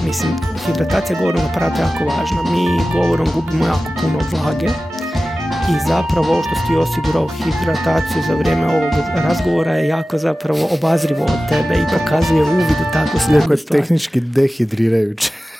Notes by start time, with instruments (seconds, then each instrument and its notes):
Already playing: fingered electric bass F1, steel-string acoustic guitar D#3 A3 C4 F4
0.09 clean electric guitar A4
0.19 steel-string acoustic guitar A3 C4 F4, clean electric guitar D#5, snare, low agogo, shekere
0.32 clean electric guitar F4
0.42 fingered electric bass F2, clean electric guitar A4, kick, shekere
0.55 snare, low agogo
0.64 fingered electric bass A1, steel-string acoustic guitar A3 C4 F4, clean electric guitar F4, flute D5, shekere
0.77 fingered electric bass D#2
0.90 clean electric guitar D#5, kick, snare, low agogo, shekere
1.02 clean electric guitar F4
1.12 steel-string acoustic guitar A3 C4 F4, clean electric guitar A4, flute D#5, shekere
1.25 clean electric guitar D#5
1.36 fingered electric bass D#2, clean electric guitar F4, flute F5, kick, snare, low agogo, shekere
1.49 clean electric guitar A4
1.59 fingered electric bass D2, steel-string acoustic guitar A3 C4 F4, clean electric guitar D#5, flute G5, shekere
1.71 clean electric guitar F4, snare, low agogo
1.83 fingered electric bass D#2, steel-string acoustic guitar D#3 A#3 D4 G4, clean electric guitar G4, kick, snare, shekere
1.95 clean electric guitar D5
2.06 steel-string acoustic guitar A#3 D4 G4, clean electric guitar D#4, flute A#5, snare, low agogo
2.18 clean electric guitar G4
2.31 fingered electric bass D#3, kick, shekere
2.45 snare, low agogo
2.54 fingered electric bass G2, steel-string acoustic guitar A#3 D4 G4, muted clean electric guitar stroke, shekere
2.66 fingered electric bass F2, clean electric guitar D5
2.77 fingered electric bass A#1, steel-string acoustic guitar F3 A#3 D4 F4, clean electric guitar F4, kick, snare, low agogo, shekere
2.91 clean electric guitar D5
3.01 steel-string acoustic guitar A#3 D4 F4, clean electric guitar D5, shekere
3.13 clean electric guitar F4
3.26 fingered electric bass G1, kick, snare, low agogo, shekere
3.48 fingered electric bass D2, steel-string acoustic guitar A#3 D4 F4, clean electric guitar F4, shekere
3.60 clean electric guitar A#4, snare, low agogo
3.72 fingered electric bass F1, steel-string acoustic guitar D#3 A3 C4 F4, clean electric guitar F4, kick, snare, shekere
3.85 clean electric guitar A4
3.95 steel-string acoustic guitar A3 C4 F4, clean electric guitar D#5, snare, low agogo, shekere
4.08 clean electric guitar F4
4.19 fingered electric bass F2, clean electric guitar A4, kick, snare, shekere
4.33 snare, low agogo
4.43 fingered electric bass A1, steel-string acoustic guitar A3 C4 F4, clean electric guitar F4, flute D5, shekere
4.56 fingered electric bass D#2
4.66 clean electric guitar D#5, kick, snare, low agogo, shekere
4.78 clean electric guitar F4
4.90 steel-string acoustic guitar A3 C4 F4, clean electric guitar A4, flute D#5, shekere
5.02 clean electric guitar D#5
5.13 fingered electric bass D#2, clean electric guitar F4, flute F5, kick, snare, low agogo, shekere
5.26 clean electric guitar A4
5.37 fingered electric bass A1, steel-string acoustic guitar A3 C4 F4, clean electric guitar D#5, flute G5, shekere
5.50 clean electric guitar F4, snare, low agogo
5.60 fingered electric bass D#2, steel-string acoustic guitar D#3 A#3 G4, clean electric guitar G4, muted steel-string acoustic guitar stroke, kick, snare, shekere
5.74 clean electric guitar D5
5.85 steel-string acoustic guitar A#3 D4 G4, clean electric guitar D#4, flute A#5, snare, low agogo, shekere
5.97 clean electric guitar G4
6.09 fingered electric bass D#3, kick, shekere
6.22 snare, low agogo
6.33 fingered electric bass G2, steel-string acoustic guitar A#3 D4 G4, clean electric guitar G4, shekere
6.46 fingered electric bass D2, clean electric guitar D5
6.55 fingered electric bass A#1, steel-string acoustic guitar F3 A#3 D4 F4, clean electric guitar F4, kick, snare, low agogo, shekere
6.68 clean electric guitar A#4
6.79 steel-string acoustic guitar A#3 D4 F4, muted clean electric guitar stroke, shekere
6.93 clean electric guitar F4
7.04 fingered electric bass G1, clean electric guitar A#4, kick, snare, low agogo, shekere
7.27 fingered electric bass D2, steel-string acoustic guitar D4 F4, clean electric guitar F4, muted steel-string acoustic guitar stroke, shekere
7.40 clean electric guitar A#4, snare, low agogo
7.49 fingered electric bass F1, steel-string acoustic guitar D#3 A3 C4 F4, clean electric guitar F4, kick, snare, shekere
7.54 flute A5
7.66 clean electric guitar A4
7.73 steel-string acoustic guitar A3 C4 F4, clean electric guitar D#5, snare, low agogo, shekere
7.89 clean electric guitar F4
7.97 fingered electric bass F2, clean electric guitar A4, kick, shekere
8.10 snare, low agogo
8.21 fingered electric bass A1, steel-string acoustic guitar A3 C4 F4, clean electric guitar F4, shekere
8.34 fingered electric bass D#2
8.44 clean electric guitar D#5, flute F5, kick, snare, low agogo, shekere
8.59 clean electric guitar F4
8.67 steel-string acoustic guitar A3 C4 F4, clean electric guitar A4, shekere
8.82 clean electric guitar D#5
8.92 fingered electric bass D#2, clean electric guitar F4, kick, snare, low agogo, shekere
9.06 clean electric guitar A4
9.15 fingered electric bass A1, steel-string acoustic guitar A3 C4 F4, clean electric guitar D#5, shekere
9.29 clean electric guitar F4, snare, low agogo
9.39 flute D#5, kick, crash
10.10 flute D5
10.82 tenor saxophone F3, flute D5
11.18 tenor saxophone A3, flute F5
11.27 fingered electric bass A#1, steel-string acoustic guitar F3 A3 D4 F4, clean electric guitar A#3, kick, snare, crash, shekere
11.40 shekere
11.50 steel-string acoustic guitar A3 D4 F4, clean electric guitar D5, flute A5, snare, low agogo, shekere
11.55 tenor saxophone D4
11.63 fingered electric bass F2, clean electric guitar D4
11.74 clean electric guitar A4, kick, shekere
11.87 snare, low agogo, shekere
11.97 fingered electric bass A1, steel-string acoustic guitar A3 D4 F4, clean electric guitar D4, shekere
12.12 clean electric guitar F4
12.21 fingered electric bass D2, clean electric guitar D5, flute A#5, kick, snare, low agogo, shekere
12.25 tenor saxophone D4
12.36 clean electric guitar D4
12.44 steel-string acoustic guitar A3 D4 F4, tenor saxophone D4, clean electric guitar A4, flute A5, shekere
12.59 fingered electric bass A#2, clean electric guitar D5, snare
12.69 clean electric guitar D4, kick, snare, low agogo, shekere
12.81 clean electric guitar A4, shekere
12.92 fingered electric bass D2, steel-string acoustic guitar A3 D4 F4, clean electric guitar D5, shekere
13.05 clean electric guitar D4, snare, low agogo
13.16 fingered electric bass A#1, tenor saxophone A#3, clean electric guitar A4, flute G5, kick, snare, shekere
13.28 clean electric guitar D5, shekere
13.39 tenor saxophone A3, steel-string acoustic guitar A3 D4 F4, clean electric guitar D4, flute F5, snare, low agogo, shekere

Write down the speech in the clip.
Mislim, hidratacija govornog aparata je jako važna. Mi govorom gubimo jako puno vlage i zapravo ovo što si ti osigurao hidrataciju za vrijeme ovog razgovora je jako zapravo obazrivo od tebe i pokazuje uvid u takvo stanje Iako je tehnički dehidrirajuće.